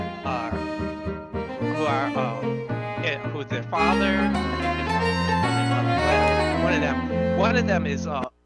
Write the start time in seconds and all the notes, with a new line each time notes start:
Already playing: F4
0.24 F2 G#3 D#4 D#5
0.52 D#2 G3 D#4 D#5
0.79 D#2 G3
1.06 D#2 G3
1.33 D#2 G3 A#3 A#4
1.48 C4 C5
1.60 A#2 A#3 D4 D5
1.74 D#4 D#5
1.88 A#2 A#3
2.02 D4 D5
2.15 C3 A3 C4 C5
2.42 C3 A3 A#3 A#4
2.69 A#2 G#3 D4 G#4
2.97 A#2 D4
3.24 A#2 D4
3.50 A#2 D4
3.76 C#2 C#4 G#4 G#5
3.92 A#4 A#5
4.19 G#4 G#5
4.32 D#2 C4 F#4 F#5
4.59 F4 F5
4.87 F2 C4 A4 A5
5.00 A#4 A#5
5.28 A4 A5
5.43 A#2 C#4 F#4 F#5
5.70 C#4 C#5
5.84 F4 F5
5.97 D#2 D#4 F#4 F#5
6.11 G#4 G#5
6.39 F#4 F#5
6.53 E2 C4 E4 E5
6.68 D4 D5
6.81 C4 C5
7.09 F2 A3 C4 C5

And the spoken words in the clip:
are, who are um. Eh, Who their father? I think their father or their mother, whatever. One of them. One of them is uh.